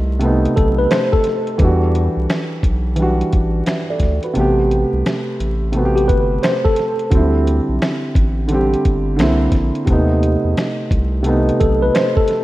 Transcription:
Already playing: sub bass C2, felt piano C3 A3 B3 D#4
0.19 felt piano C3 A3, closed hi-hat
0.23 felt piano B3 D#4
0.45 closed hi-hat
0.56 sub bass B1, tine electric piano A4, kick, closed hi-hat
0.78 tine electric piano B4
0.91 tine electric piano C5, finger snap, snare, closed hi-hat
1.13 tine electric piano A4, kick
1.24 snare, closed hi-hat
1.47 closed hi-hat
1.58 sub bass E2, felt piano E3 G3, kick, closed hi-hat
1.62 felt piano D4 F#4
1.95 closed hi-hat
2.17 sub bass C2
2.30 finger snap, snare, closed hi-hat
2.63 sub bass B1, kick, closed hi-hat
2.96 felt piano E3 G3, closed hi-hat
3.00 felt piano D4 F#4
3.21 closed hi-hat
3.32 sub bass A1, kick, closed hi-hat
3.66 felt piano B4 E5, finger snap, snare, closed hi-hat
3.90 felt piano A4 D5
4.00 sub bass D2, kick, snare, closed hi-hat
4.23 felt piano F#4 B4, closed hi-hat
4.33 sub bass A1, felt piano C3 A3, closed hi-hat
4.38 felt piano B3 G4
4.71 closed hi-hat
4.93 sub bass C2
5.06 finger snap, snare, closed hi-hat
5.40 sub bass A1, closed hi-hat
5.72 felt piano C3 A3, closed hi-hat
5.77 felt piano B3 F#4
5.85 felt piano G4
5.96 tine electric piano G4, closed hi-hat
6.08 sub bass G1, tine electric piano B4, kick, closed hi-hat
6.43 tine electric piano C5, finger snap, snare, closed hi-hat
6.64 tine electric piano A4, kick
6.76 snare, closed hi-hat
6.99 closed hi-hat
7.10 sub bass D2, felt piano D3 F#3, kick, closed hi-hat
7.15 felt piano C4 E4
7.19 felt piano G3
7.47 closed hi-hat
7.69 sub bass B1
7.82 finger snap, snare, closed hi-hat
8.15 sub bass A1, kick, closed hi-hat
8.48 felt piano D3 G3, closed hi-hat
8.52 felt piano C4 G4
8.74 closed hi-hat
8.85 sub bass G1, kick, closed hi-hat
9.16 sub bass C2, felt piano D3 A#3, snare, closed hi-hat
9.21 felt piano C4 E4, finger snap
9.52 sub bass A#1, kick, snare, closed hi-hat
9.75 closed hi-hat
9.86 sub bass D#2, felt piano C3 A3, kick, closed hi-hat
9.90 felt piano B3 D#4
10.23 closed hi-hat
10.44 sub bass E2
10.57 finger snap, snare, closed hi-hat
10.91 sub bass C2, kick, closed hi-hat
11.23 felt piano C3 A3, closed hi-hat
11.27 felt piano B3 D#4
11.49 closed hi-hat
11.60 sub bass B1, tine electric piano A4, kick, closed hi-hat
11.82 tine electric piano B4
11.95 tine electric piano C5, finger snap, snare, closed hi-hat
12.17 tine electric piano A4, kick
12.28 snare, closed hi-hat

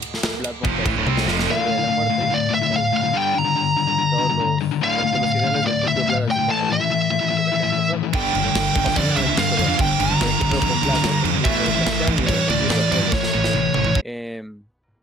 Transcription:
0.02 ride
0.14 snare
0.23 snare, ride
0.44 ride
0.63 picked electric bass F1, distorted electric guitar F2 C3 F3, kick, ride
0.85 picked electric bass A1, distorted electric guitar A2 E3, kick, ride
0.95 picked electric bass D1, distorted electric guitar D2 A2
1.06 picked electric bass C2, distorted electric guitar C3 G3 C4, high tom
1.17 snare
1.25 picked electric bass F1, distorted electric guitar F2 C3 F3, snare
1.39 snare
1.47 distorted electric guitar D2 A2 D3
1.51 lead electric guitar F5
1.67 distorted electric guitar D2 A2
1.78 distorted electric guitar D2 A2
1.88 distorted electric guitar D2 A2
2.10 distorted electric guitar D2 A2
2.20 distorted electric guitar D2 A2
2.30 distorted electric guitar D2 A2, lead electric guitar D5
2.50 distorted electric guitar D2 A2
2.54 lead electric guitar E5
2.61 distorted electric guitar D2 A2
2.72 distorted electric guitar D2 A2
2.76 lead electric guitar F5
2.92 distorted electric guitar D2 A2
2.97 lead electric guitar F5
3.03 distorted electric guitar D2 A2
3.13 distorted electric guitar G2 D3 G3
3.18 lead electric guitar G5
3.34 distorted electric guitar G2 D3
3.38 lead electric guitar A#5
3.44 distorted electric guitar G2 D3
3.56 distorted electric guitar G2 D3
3.77 distorted electric guitar G2 D3
3.87 distorted electric guitar G2 D3
3.98 distorted electric guitar G2 D3
4.18 distorted electric guitar G2 D3
4.30 distorted electric guitar G2 D3
4.40 distorted electric guitar G2 D3
4.61 distorted electric guitar G2 D3
4.71 distorted electric guitar G2 D3
4.81 distorted electric guitar D2 A2 D3, lead electric guitar F5
5.02 distorted electric guitar D2 A2
5.13 distorted electric guitar D2 A2
5.23 distorted electric guitar D2 A2
5.44 distorted electric guitar D2 A2
5.54 distorted electric guitar D2 A2
5.64 distorted electric guitar D2 A2, lead electric guitar D5
5.85 distorted electric guitar D2 A2, lead electric guitar E5
5.96 distorted electric guitar D2 A2
6.06 distorted electric guitar D2 A2, lead electric guitar F5
6.28 distorted electric guitar D2 A2, lead electric guitar G5
6.38 distorted electric guitar D2 A2
6.49 distorted electric guitar A2 E3 A3, lead electric guitar A5
6.69 distorted electric guitar A2 E3, lead electric guitar E5
6.80 distorted electric guitar A2 E3
6.90 distorted electric guitar A2 E3
7.10 distorted electric guitar A2 E3
7.21 distorted electric guitar A2 E3
7.30 distorted electric guitar A2 E3
7.52 distorted electric guitar A2 E3
7.62 distorted electric guitar A2 E3
7.72 distorted electric guitar A2 E3
7.93 distorted electric guitar A2 E3
8.03 distorted electric guitar A2 E3
8.13 picked electric bass G1, distorted electric guitar G2 D3 G3, lead electric guitar G5, kick, crash
8.34 picked electric bass G1, distorted electric guitar G2 D3, crash
8.44 distorted electric guitar G2 D3
8.55 picked electric bass G1, distorted electric guitar G2 D3, snare, crash
8.75 picked electric bass G1, distorted electric guitar G2 D3, kick, crash
8.86 distorted electric guitar G2 D3, kick, snare
8.96 picked electric bass F2, distorted electric guitar G2 D3, lead electric guitar D5, kick, crash
9.17 picked electric bass C#2, distorted electric guitar G2 D3, lead electric guitar E5, crash
9.27 distorted electric guitar G2 D3
9.37 distorted electric guitar G2 D3, picked electric bass G2, lead electric guitar F5, snare, crash
9.58 picked electric bass F2, distorted electric guitar G2 D3, lead electric guitar F5, crash
9.68 distorted electric guitar G2 D3
9.78 picked electric bass G1, distorted electric guitar G2 D3, lead electric guitar G5, kick, crash
9.98 picked electric bass G1, distorted electric guitar G2 D3, lead electric guitar A#5, crash
10.09 distorted electric guitar G2 D3
10.20 picked electric bass G1, distorted electric guitar G2 D3, snare, crash
10.39 picked electric bass G1, distorted electric guitar G2 D3, kick, crash
10.51 distorted electric guitar G2 D3, kick, snare
10.61 picked electric bass F2, distorted electric guitar G2 D3, kick, crash
10.81 picked electric bass C#2, distorted electric guitar G2 D3, crash
10.92 distorted electric guitar G2 D3, snare
11.02 distorted electric guitar G2 D3, picked electric bass G2, snare, crash
11.23 picked electric bass F2, distorted electric guitar G2 D3, crash
11.33 distorted electric guitar G2 D3
11.43 picked electric bass A1, distorted electric guitar A2 E3 A3, lead electric guitar E5, kick, crash
11.64 picked electric bass A1, distorted electric guitar A2 E3, crash
11.75 distorted electric guitar A2 E3
11.85 picked electric bass A1, distorted electric guitar A2 E3, snare, crash
12.07 picked electric bass A1, distorted electric guitar A2 E3, kick, crash
12.18 distorted electric guitar A2 E3, kick
12.27 picked electric bass G2, distorted electric guitar A2 E3, lead electric guitar C#5, kick, crash
12.49 picked electric bass D2, distorted electric guitar A2 E3, lead electric guitar D5, crash
12.60 distorted electric guitar A2 E3
12.69 picked electric bass A2, distorted electric guitar A2 E3, snare, crash
12.92 picked electric bass G2, distorted electric guitar A2 E3, lead electric guitar D5, crash
13.02 distorted electric guitar A2 E3
13.12 picked electric bass A1, distorted electric guitar A2 E3, lead electric guitar C#5, kick, snare
13.23 snare
13.33 picked electric bass A1, distorted electric guitar A2 E3
13.44 distorted electric guitar A2 E3, snare
13.53 picked electric bass A1, distorted electric guitar A2 E3, high tom
13.74 picked electric bass A1, distorted electric guitar A2 E3, high tom
13.84 distorted electric guitar A2 E3, mid tom
13.95 picked electric bass G2, distorted electric guitar A2 E3, kick

